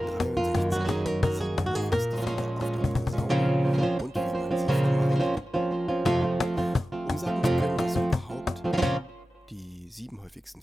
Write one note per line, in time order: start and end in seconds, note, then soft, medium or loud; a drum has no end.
0.00 0.37 F2 medium
0.00 0.56 A#3 soft
0.00 0.20 A#3 soft
0.00 0.20 C4 soft
0.00 0.20 F4 soft
0.00 0.36 A#4 loud
0.04 0.20 F3 soft
0.20 muted nylon-string guitar stroke medium
0.20 cajon bass medium
0.20 cajon slap loud
0.37 0.55 F2 medium
0.37 0.72 F4 medium
0.37 cajon slap soft
0.55 1.57 F#2 medium
0.55 1.93 D#3 medium
0.55 2.80 A#3 medium
0.55 1.92 D#4 soft
0.55 muted nylon-string guitar stroke medium
0.55 cajon bass loud
0.55 cajon slap soft
0.75 0.78 F#3 soft
0.75 0.79 A#3 soft
0.75 0.79 D#4 soft
0.75 0.79 F#4 soft
0.79 0.83 F#3 medium
0.79 0.83 A#3 soft
0.79 0.84 D#4 medium
0.79 0.84 F#4 medium
0.84 0.87 F#3 medium
0.84 0.88 A#3 medium
0.84 0.88 D#4 medium
0.84 0.88 F#4 medium
0.88 1.21 F#3 medium
0.88 1.22 A#3 medium
0.88 1.22 D#4 medium
0.88 1.23 F#4 medium
0.88 1.06 G#4 loud
0.88 cajon slap loud
1.06 1.22 A#4 medium
1.06 cajon bass medium
1.06 cajon slap soft
1.23 1.40 F#3 medium
1.23 1.40 A#3 medium
1.23 1.40 D#4 medium
1.23 1.39 F#4 medium
1.23 1.40 A#4 loud
1.23 cajon bass loud
1.40 1.57 A#3 soft
1.40 1.57 D#4 soft
1.40 1.57 F#4 soft
1.40 1.66 G#4 loud
1.58 1.75 F#2 medium
1.58 muted nylon-string guitar stroke medium
1.58 cajon bass medium
1.58 cajon slap loud
1.66 1.75 F#4 medium
1.75 1.93 G#2 medium
1.75 1.93 A#3 soft
1.75 1.92 D#4 soft
1.75 1.92 F#4 soft
1.75 1.92 G#4 medium
1.75 cajon slap soft
1.92 3.28 A#2 medium
1.92 3.30 A#4 loud
1.92 muted nylon-string guitar stroke medium
1.92 cajon bass medium
1.92 cajon slap soft
2.12 2.16 F3 soft
2.12 2.16 G#3 soft
2.12 2.17 C#4 soft
2.12 2.17 F4 medium
2.17 2.20 F3 soft
2.17 2.21 G#3 medium
2.17 2.21 C#4 medium
2.17 2.21 F4 medium
2.21 2.25 F3 medium
2.21 2.25 G#3 medium
2.21 2.26 C#4 medium
2.21 2.26 F4 medium
2.26 2.60 A#2 medium
2.26 2.60 F3 medium
2.26 2.61 G#3 medium
2.26 2.61 C#4 medium
2.26 2.61 F4 medium
2.26 cajon slap medium
2.38 cajon slap medium
2.61 2.78 A#2 medium
2.61 2.78 F3 medium
2.61 2.78 G#3 medium
2.61 2.78 C#4 medium
2.61 2.77 F4 medium
2.61 cajon slap medium
2.78 2.95 G#3 soft
2.78 2.95 C#4 soft
2.78 2.95 F4 soft
2.84 cajon bass medium
2.95 muted nylon-string guitar stroke medium
2.95 cajon bass medium
3.07 cajon bass medium
3.13 3.30 G#3 soft
3.13 3.30 C#4 soft
3.13 3.30 F4 medium
3.18 cajon bass medium
3.30 3.47 A#2 medium
3.30 3.81 C#3 medium
3.30 3.47 F3 medium
3.30 3.47 A#3 medium
3.30 3.82 C4 loud
3.30 3.47 C#4 medium
3.30 3.46 F4 medium
3.30 3.46 C5 medium
3.47 3.65 A#3 soft
3.47 3.64 C#4 soft
3.47 3.64 F4 soft
3.47 3.63 C5 soft
3.65 3.72 A#3 soft
3.65 3.73 C#4 soft
3.65 3.73 F4 soft
3.65 3.73 C5 soft
3.73 3.76 F3 soft
3.73 3.77 A#3 soft
3.73 3.77 C#4 soft
3.73 3.77 F4 soft
3.73 3.77 C5 soft
3.77 3.81 F3 medium
3.77 3.81 A#3 medium
3.77 3.81 C#4 medium
3.77 3.82 F4 medium
3.77 3.82 C5 medium
3.82 3.98 A#2 medium
3.82 3.98 F3 medium
3.82 3.98 A#3 medium
3.82 3.98 C4 medium
3.82 3.98 C#4 medium
3.82 3.98 F4 medium
3.82 3.98 C5 medium
3.99 muted nylon-string guitar stroke soft
4.16 4.51 F3 soft
4.16 4.32 A#3 soft
4.16 4.50 C4 medium
4.16 4.33 C#4 soft
4.16 4.33 F4 soft
4.16 4.33 C5 soft
4.33 4.67 A#3 medium
4.33 4.68 F4 medium
4.33 4.68 C5 medium
4.51 4.67 F3 soft
4.51 4.68 C4 medium
4.51 4.68 C#4 medium
4.51 4.67 F4 medium
4.68 4.85 A#2 medium
4.68 5.19 C#3 loud
4.68 4.85 F3 medium
4.68 4.85 A#3 medium
4.68 5.20 C4 loud
4.68 4.85 C#4 medium
4.68 4.84 F4 medium
4.68 4.84 C5 medium
4.85 5.02 A#3 soft
4.85 5.02 C#4 soft
4.85 5.01 F4 soft
4.85 5.01 C5 soft
5.02 5.10 A#3 soft
5.02 5.10 C#4 soft
5.02 5.10 F4 soft
5.02 5.10 C5 soft
5.10 5.14 F3 soft
5.10 5.14 A#3 soft
5.10 5.15 C#4 medium
5.10 5.14 F4 soft
5.10 5.15 C5 soft
5.15 5.18 F3 medium
5.15 5.19 A#3 medium
5.15 5.19 C#4 medium
5.15 5.19 F4 medium
5.15 5.20 C5 medium
5.19 5.35 A#2 medium
5.19 5.35 F3 medium
5.19 5.36 A#3 medium
5.19 5.36 C4 medium
5.19 5.36 C#4 medium
5.19 5.36 F4 medium
5.19 5.36 C5 medium
5.36 muted nylon-string guitar stroke medium
5.54 5.89 F3 soft
5.54 5.70 A#3 soft
5.54 5.88 C4 medium
5.54 5.71 C#4 soft
5.54 5.71 F4 soft
5.54 5.71 C5 medium
5.71 6.05 A#3 medium
5.71 6.05 F4 medium
5.71 6.06 C5 medium
5.88 6.04 F3 medium
5.88 6.05 C4 soft
5.88 6.06 C#4 soft
5.88 6.05 F4 medium
6.06 6.40 F2 medium
6.06 6.40 C3 medium
6.06 6.39 F3 medium
6.06 6.40 A3 medium
6.06 6.40 C4 medium
6.06 6.41 F4 medium
6.06 cajon bass loud
6.06 cajon slap soft
6.23 6.39 F3 soft
6.23 6.40 A3 medium
6.23 6.40 C4 medium
6.23 6.40 F4 medium
6.40 6.74 F3 soft
6.40 6.74 A3 soft
6.40 6.74 C4 soft
6.40 6.74 F4 medium
6.40 cajon slap loud
6.57 6.74 F3 soft
6.57 6.74 A3 soft
6.57 6.74 C4 medium
6.57 6.74 F4 medium
6.57 cajon bass medium
6.57 cajon slap soft
6.75 muted nylon-string guitar stroke medium
6.75 cajon bass loud
6.92 7.27 F3 soft
6.92 7.27 A3 soft
6.92 7.26 C4 medium
6.92 7.26 F4 medium
7.10 cajon bass medium
7.10 cajon slap loud
7.27 7.44 F3 soft
7.27 7.44 A3 soft
7.27 7.44 C4 soft
7.27 7.43 F4 medium
7.44 7.78 F2 medium
7.44 7.78 C3 medium
7.44 7.77 F3 medium
7.44 7.77 A3 medium
7.44 7.78 C4 medium
7.44 7.78 F4 medium
7.44 cajon bass loud
7.44 cajon slap soft
7.60 7.77 F3 soft
7.60 7.77 A3 medium
7.60 7.78 C4 medium
7.60 7.77 F4 medium
7.78 8.12 F3 soft
7.78 8.12 A3 soft
7.78 8.12 C4 soft
7.78 8.12 F4 soft
7.78 cajon slap loud
7.95 8.12 F3 medium
7.95 8.12 A3 medium
7.95 8.12 C4 medium
7.95 8.12 F4 medium
7.95 cajon bass medium
8.13 muted nylon-string guitar stroke soft
8.13 cajon bass loud
8.30 8.65 F3 soft
8.30 8.64 A3 soft
8.30 8.64 C4 soft
8.30 8.63 F4 soft
8.47 cajon bass medium
8.47 cajon slap loud
8.65 8.71 F3 soft
8.65 8.73 A3 soft
8.65 8.73 C4 soft
8.65 8.72 F4 soft
8.73 8.76 C#3 medium
8.73 8.76 F3 soft
8.73 8.76 A#3 soft
8.73 8.77 C4 medium
8.73 8.77 C#4 soft
8.73 8.77 F4 soft
8.73 8.77 C5 soft
8.77 8.81 C#3 medium
8.77 8.81 F3 medium
8.77 8.81 A#3 medium
8.77 8.82 C4 medium
8.77 8.81 C#4 medium
8.77 8.81 F4 medium
8.77 8.82 C5 medium
8.82 8.96 A#2 medium
8.82 8.96 C#3 medium
8.82 8.96 F3 medium
8.82 8.96 A#3 medium
8.82 8.96 C4 loud
8.82 8.96 C#4 medium
8.82 8.96 F4 medium
8.82 8.96 C5 medium
8.82 cajon bass loud